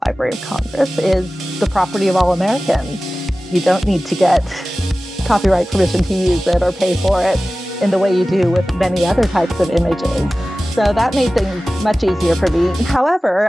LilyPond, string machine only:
\new Staff \with { instrumentName = "String machine" } { \time 4/4 \key ees \minor \tempo 4 = 111 << { <ees ges' f''>1~ | <ees ges' f''>1 | <bes' aes''>1 | <bes' ges''>1 |
<ges f''>1~ | <ges f''>1 | } \\ { des'1~ | des'1~ | des'1 | ces'1 |
des'1~ | des'1 | } >> }